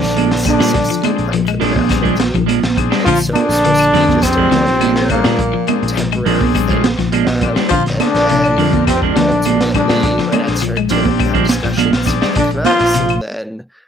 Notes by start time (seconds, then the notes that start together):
Already playing: D3 F3 D4
0.02 A#1, snare, closed hi-hat, low conga
0.16 F3 G#3 D4, closed hi-hat, high conga, claves
0.31 muted clean electric guitar stroke, snare, closed hi-hat
0.45 D3 G3 C4 D4 G#4, muted clean electric guitar stroke, kick, closed hi-hat, high conga, low conga, claves
0.49 D4
0.59 A#2 G3 G#3 D4, snare, closed hi-hat
0.74 A#1, kick, snare, closed hi-hat
0.89 F3, muted clean electric guitar stroke
1.04 G#3 C4 D4 G#4, muted fingered electric bass stroke, closed hi-hat, high conga, claves
1.17 A#1, muted clean electric guitar stroke, closed hi-hat
1.33 F3, closed hi-hat, high conga
1.45 G#3, muted clean electric guitar stroke, closed hi-hat, claves
1.60 A#1 F3 G#3 C4 D4 G#4, open hi-hat, low conga
1.75 muted clean electric guitar stroke, kick, high conga
1.89 G3, muted clean electric guitar stroke, kick, snare, closed hi-hat, high conga, claves
2.03 F3 G#3 D4, kick, closed hi-hat
2.17 muted clean electric guitar stroke, snare, closed hi-hat, high conga
2.34 A#1 F3, kick, closed hi-hat, low conga
2.46 F3 G#3 D4, closed hi-hat, high conga, claves
2.61 A#1, muted clean electric guitar stroke, snare, closed hi-hat, high conga
2.76 C4 D4 G#4, muted clean electric guitar stroke, kick, closed hi-hat, low conga, claves
2.91 G3 G#3 D4, snare
3.05 A#1 D3 F3 F4, kick, closed hi-hat, high conga
3.21 muted clean electric guitar stroke, closed hi-hat
3.34 D3 C4 D4 G#4, closed hi-hat, high conga, claves
3.49 A#1, muted clean electric guitar stroke, snare, closed hi-hat
3.65 D3, closed hi-hat, high conga
3.79 muted clean electric guitar stroke, closed hi-hat, claves
3.93 F2 D3 F3 G#3 C4 D4 G#4, snare, open hi-hat, low conga
4.08 muted clean electric guitar stroke, kick, closed hi-hat, high conga
4.22 C3 C4, muted clean electric guitar stroke, kick, snare, closed hi-hat, high conga, claves
4.37 F3 G#3 D4, kick
4.51 D2 F3, snare, closed hi-hat, high conga
4.67 A#1, snare, closed hi-hat, low conga
4.80 F3 G#3 D4, closed hi-hat, high conga, claves
4.95 muted clean electric guitar stroke, snare, closed hi-hat
5.09 A#2 G3 A#3 C4 D4 G#4, muted clean electric guitar stroke, kick, closed hi-hat, low conga, claves
5.14 A#3
5.24 A#2 G3 G#3 D4, snare, closed hi-hat
5.39 A#1, kick, closed hi-hat, high conga
5.53 F3, muted clean electric guitar stroke
5.67 G#3 C4 D4 G#4, muted fingered electric bass stroke, closed hi-hat, high conga, claves
5.83 A#1, muted clean electric guitar stroke, closed hi-hat
5.97 F3, snare, closed hi-hat, high conga
6.12 G#3, muted clean electric guitar stroke, closed hi-hat, claves
6.25 A#1 F3 G#3 C4 D4 G#4, open hi-hat, low conga
6.41 kick, high conga
6.55 G3, muted clean electric guitar stroke, kick, closed hi-hat, high conga, claves
6.70 F3 G#3, muted clean electric guitar stroke, kick, closed hi-hat
6.84 muted clean electric guitar stroke, snare, closed hi-hat, high conga
6.99 A#1 F3, kick, snare, closed hi-hat, low conga
7.12 F3 G#3 D4, closed hi-hat, high conga, claves
7.27 A#1, muted clean electric guitar stroke, snare, closed hi-hat
7.41 C4 D4 G4, muted clean electric guitar stroke, kick, closed hi-hat, low conga, claves
7.56 G3 G#3 D4, snare
7.69 A#1 D3 F3 F4, kick, closed hi-hat, high conga
7.74 F4
7.85 muted clean electric guitar stroke, snare, closed hi-hat
7.97 D3 C4 D4 G#4, snare, closed hi-hat, high conga, claves
8.14 A#1, muted clean electric guitar stroke, snare, closed hi-hat
8.29 C3, closed hi-hat, high conga
8.44 muted clean electric guitar stroke, closed hi-hat, claves
8.57 F2 D3 F3 G#3 C4 D4 A#4, open hi-hat, low conga
8.73 muted clean electric guitar stroke, kick, closed hi-hat, high conga
8.87 C3 C4, muted clean electric guitar stroke, kick, snare, closed hi-hat, high conga, claves
9.02 F3 G#3 D4, kick
9.13 D2 D3 D4, snare, closed hi-hat, high conga
9.17 F3 D4, muted clean electric guitar stroke
9.31 A#1, closed hi-hat, low conga
9.45 F3 G#3, closed hi-hat, high conga, claves
9.60 muted clean electric guitar stroke, snare, closed hi-hat
9.74 D3 G3 C4 D4 G#4, muted clean electric guitar stroke, kick, closed hi-hat, low conga, claves
9.89 A#2 G3 G#3 D4, snare, closed hi-hat
10.03 A#1, kick, snare, closed hi-hat, high conga
10.18 F3, muted clean electric guitar stroke, snare
10.32 G#3 C4 D4 G#4, muted fingered electric bass stroke, closed hi-hat, high conga, claves
10.47 A#1, muted clean electric guitar stroke, snare, closed hi-hat
10.61 F3, closed hi-hat, high conga
10.76 G#3, muted clean electric guitar stroke, closed hi-hat, claves
10.89 A#1 F3 G#3 C4 D4 G4, open hi-hat, low conga
11.05 muted clean electric guitar stroke, kick, high conga
11.19 G3, muted clean electric guitar stroke, kick, closed hi-hat, high conga, claves
11.34 F3 G#3 D4, kick, closed hi-hat
11.49 G#5, snare, closed hi-hat, high conga
11.64 A#1 F3 G5, kick, snare, closed hi-hat, low conga
11.77 F3 G#3 D4 F5, closed hi-hat, high conga, claves
11.93 A#1, muted clean electric guitar stroke, snare, closed hi-hat
12.05 C4 D4 G#4 D5, muted clean electric guitar stroke, kick, snare, closed hi-hat, low conga, claves
12.22 G3 G#3 D4, snare
12.35 A#1 A#2 D3 D4, kick, closed hi-hat, high conga
12.51 muted clean electric guitar stroke, closed hi-hat
12.63 F3 C4 D4 F4 A#4, snare, closed hi-hat, high conga, claves
12.79 A#1, muted clean electric guitar stroke, snare, closed hi-hat
12.94 C3, closed hi-hat, high conga
13.09 muted clean electric guitar stroke, closed hi-hat, claves